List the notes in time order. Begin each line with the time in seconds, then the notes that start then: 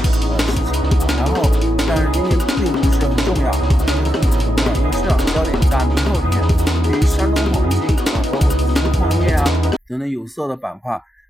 0.03 A1 B3 C#4 D#4 E4 G#4 C#5 G#5 B5 D#6, kick, closed hi-hat, crash, shaker
0.13 cross-stick, snare, shaker
0.22 closed hi-hat
0.30 snare
0.39 snare, closed hi-hat, shaker
0.48 cross-stick, snare, high bongo
0.56 B3 C#4 D#4 E4 G#4, kick, closed hi-hat, shaker
0.65 C#2 B3 C#4 D#4 E4 G#4
0.73 closed hi-hat, shaker
0.83 C#2, snare
0.91 kick, closed hi-hat, high bongo
1.00 B3 C#4 D#4 E4 F#4, snare, shaker
1.09 snare, closed hi-hat, shaker
1.18 closed hi-hat
1.26 B3 C#4 D#4 E4 A4, closed hi-hat
1.35 A4, cross-stick, snare, high bongo
1.42 A1 B3 C#4 E4 G#4 D#5, kick, closed hi-hat, shaker
1.53 snare, shaker
1.61 E4, closed hi-hat
1.79 snare, closed hi-hat, shaker
1.88 snare, high bongo
1.95 B3 C#4 D#4 E4 G#4, kick, closed hi-hat, shaker
2.04 C#2 B3 C#4 D#4 E4 G#4
2.14 closed hi-hat, shaker
2.23 snare
2.31 kick, closed hi-hat, high bongo
2.39 B3 C#4 D#4 E4 F#4, cross-stick, snare, shaker
2.49 C#4, snare, closed hi-hat, shaker
2.57 kick, cross-stick, closed hi-hat
2.65 B3 C#4 D#4 E4 A4, closed hi-hat
2.74 C#4, snare, high bongo
2.82 A1 B3 C#4 D#4 E4 G#4 D#6, kick, closed hi-hat, shaker
2.92 cross-stick, snare, shaker
3.01 closed hi-hat
3.10 snare
3.18 snare, closed hi-hat, shaker
3.27 cross-stick, snare, high bongo
3.35 B3 C#4 D#4 E4 G#4, kick, closed hi-hat, shaker
3.44 C#2 B3 C#4 D#4 E4 G#4
3.53 closed hi-hat, shaker
3.62 C#2, snare
3.70 kick, closed hi-hat, high bongo
3.79 B3 C#4 D#4 E4 F#4, snare, shaker
3.88 snare, closed hi-hat, shaker
3.97 closed hi-hat
4.05 B3 C#4 D#4 E4 A4, closed hi-hat
4.14 cross-stick, snare, high bongo
4.21 A1 B3 C#4 D#4 E4 G#4, kick, closed hi-hat, shaker
4.32 snare, shaker
4.40 closed hi-hat
4.58 snare, closed hi-hat, shaker
4.66 snare, high bongo, shaker
4.74 B3 C#4 D#4 E4 G#4, kick, closed hi-hat, shaker
4.83 C#2 B3 C#4 D#4 E4 G#4
4.92 E1, closed hi-hat, shaker
5.02 snare
5.10 E1, kick, closed hi-hat, high bongo
5.18 B3 C#4 D#4 E4 F#4, cross-stick, snare, shaker
5.27 snare, closed hi-hat, shaker
5.36 kick, cross-stick, closed hi-hat
5.44 B3 C#4 D#4 E4 A4, closed hi-hat
5.54 snare, high bongo
5.61 C#2 B3 C#4 D#4 E4 G#4 D#5, kick, closed hi-hat, shaker
5.71 cross-stick, snare, shaker
5.80 closed hi-hat
5.89 snare
5.97 snare, closed hi-hat, shaker
6.06 cross-stick, snare, high bongo
6.14 B3 C#4 D#4 E4 G#4, kick, closed hi-hat, shaker
6.23 F#2 B3 C#4 D#4 E4 G#4
6.32 closed hi-hat, shaker
6.41 E2, snare
6.49 kick, closed hi-hat, high bongo
6.58 B3 C#4 D#4 E4 F#4, snare, shaker
6.67 snare, closed hi-hat, shaker
6.76 closed hi-hat
6.84 B3 C#4 D#4 E4 G#4 B4, closed hi-hat
6.93 G#4, cross-stick, snare, high bongo
7.01 C#2 B3 C#4 E4 G#4 D#5, kick, closed hi-hat, shaker
7.11 snare, shaker
7.19 E4, closed hi-hat
7.36 snare, closed hi-hat, shaker
7.45 snare, high bongo
7.54 B3 C#4 D#4 E4 F#4 G#4, kick, closed hi-hat, shaker
7.62 F#2 B3 C#4 D#4 E4 G#4
7.71 closed hi-hat, shaker
7.80 snare
7.89 kick, closed hi-hat, high bongo
7.97 B3 C#4 D#4 E4 F#4, cross-stick, snare, shaker
8.06 snare, closed hi-hat, shaker
8.15 kick, cross-stick, closed hi-hat
8.23 B3 C#4 D#4 E4 B4, closed hi-hat
8.33 snare, high bongo
8.40 C#2 B3 C#4 D#4 E4 G#4, kick, closed hi-hat, shaker
8.50 cross-stick, snare, shaker
8.59 closed hi-hat
8.68 snare
8.75 snare, closed hi-hat, shaker
8.84 cross-stick, snare, high bongo
8.93 B3 C#4 D#4 E4 G#4, kick, closed hi-hat, shaker
9.02 F#2 B3 C#4 D#4 E4 G#4
9.11 closed hi-hat, shaker
9.20 E2, snare
9.28 kick, closed hi-hat, high bongo
9.37 B3 C#4 D#4 E4 F#4, snare, shaker
9.45 snare, closed hi-hat, shaker
9.55 closed hi-hat
9.63 B3 C#4 D#4 E4 B4, closed hi-hat
9.72 cross-stick, snare, high bongo